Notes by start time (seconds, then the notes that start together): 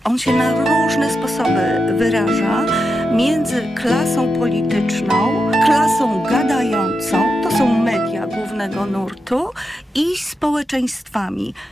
0.26 A2 E3 A3 C#4 E4 B5
0.66 A5
1.06 E3 A3 C#4 E4
1.45 A2 E3 A3 C#4 E4 F#5
2.27 A3 C#4 E4 E5
2.67 E2 B2 E3 G#3 B3 E4 E5
3.48 E3 G#3 B3 E4
3.89 E2 B2 E3 G#3 B3 E4
4.69 E3 G#3 B3 E4
5.10 A2 E3 A3 C#4 E4 B5
5.53 A5
5.90 E3 A3 C#4 E4
6.25 E5
6.30 A2 E3 A3 C#4 E4 F#5
6.73 E5
7.11 A3 C#4 E4 A5
7.50 E2 B2 E3 G#3 B3 E4
7.55 G#5
7.93 E5
8.30 E3 G#3 B3 E4 F#5
8.71 E2 B2 E3 G#3 B3 E4 G#5
9.52 E3 G#3 B3 E4